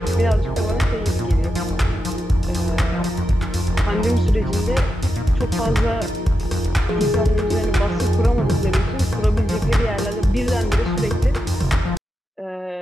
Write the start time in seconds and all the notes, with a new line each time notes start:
Already playing: F3 D#4 F4 G#4 A#4 D#5 G#5
0.07 F2, open hi-hat
0.13 closed hi-hat
0.20 closed hi-hat
0.31 G#2, kick, closed hi-hat
0.45 C3
0.56 F2 D#5, open hi-hat
0.69 F1 D#5, closed hi-hat
0.81 F2, kick, clap, closed hi-hat
1.06 F2, open hi-hat
1.19 A#2, closed hi-hat
1.31 F2 F4, kick, closed hi-hat
1.44 F2, closed hi-hat
1.55 F3, open hi-hat
1.60 A#5
1.69 F1, closed hi-hat
1.80 A#2, kick, clap, closed hi-hat
1.94 F2
2.05 F3, open hi-hat
2.12 closed hi-hat
2.18 closed hi-hat
2.30 F2, kick, closed hi-hat
2.43 F1, open hi-hat
2.55 F2, open hi-hat
2.68 F1, closed hi-hat
2.79 A#2, kick, clap, closed hi-hat
2.93 F3
3.04 F3, open hi-hat
3.17 F2, closed hi-hat
3.29 F2, kick, closed hi-hat
3.42 clap, closed hi-hat
3.54 F2, open hi-hat
3.67 F1, closed hi-hat
3.78 A#2, kick, clap, closed hi-hat
3.92 F3
4.03 F2, open hi-hat
4.10 closed hi-hat
4.17 closed hi-hat
4.28 G#2, kick, closed hi-hat
4.41 C3
4.53 F2, open hi-hat
4.66 F1, closed hi-hat
4.77 F2, kick, clap, closed hi-hat
5.03 F2, open hi-hat
5.16 A#2, closed hi-hat
5.27 F2 G#4, kick, closed hi-hat
5.41 F2, cross-stick, closed hi-hat
5.52 F3, open hi-hat
5.57 G#5
5.65 F1, cross-stick, closed hi-hat, mid tom
5.77 A#2, kick, clap, closed hi-hat
5.90 F2
6.02 F3, open hi-hat
6.08 closed hi-hat
6.15 closed hi-hat
6.26 F2, kick, cross-stick, closed hi-hat
6.40 F1, open hi-hat
6.51 F2, cross-stick, open hi-hat
6.64 F1, closed hi-hat
6.76 A#2, kick, clap, closed hi-hat
6.89 F3 G#4, cross-stick
7.01 F3 G#4, mid tom, open hi-hat
7.14 F2, cross-stick, closed hi-hat
7.26 F2, kick, closed hi-hat
7.39 cross-stick, clap, closed hi-hat
7.50 F2 F4, open hi-hat
7.64 F1, cross-stick, closed hi-hat
7.75 A#2, kick, clap, closed hi-hat
7.88 F3
8.00 F2, cross-stick, open hi-hat
8.07 closed hi-hat
8.13 closed hi-hat
8.25 G#2, kick, cross-stick, closed hi-hat
8.38 C3, mid tom
8.50 F2, cross-stick, mid tom, open hi-hat
8.63 F1, closed hi-hat
8.74 F2, kick, clap, closed hi-hat
8.88 cross-stick
8.99 F2, open hi-hat
9.12 A#2, cross-stick, closed hi-hat
9.24 F2 F4, kick, closed hi-hat
9.37 F2, cross-stick, closed hi-hat
9.49 F3, open hi-hat
9.54 A#5
9.62 F1, cross-stick, closed hi-hat, mid tom
9.73 A#2, kick, clap, closed hi-hat
9.87 F2
9.98 F3, cross-stick, open hi-hat
10.05 closed hi-hat
10.12 closed hi-hat
10.23 F2, kick, cross-stick, closed hi-hat
10.36 F1, open hi-hat
10.48 F2, cross-stick, open hi-hat
10.61 F1, closed hi-hat
10.73 A#2, kick, clap, closed hi-hat
10.86 F3, cross-stick
10.98 F3, mid tom, open hi-hat
11.11 F2, cross-stick, closed hi-hat
11.22 F2, kick, closed hi-hat
11.35 cross-stick, clap, closed hi-hat
11.47 F2, open hi-hat
11.60 F1, cross-stick, mid tom, open hi-hat
11.72 A#2, kick, clap, closed hi-hat
11.85 F3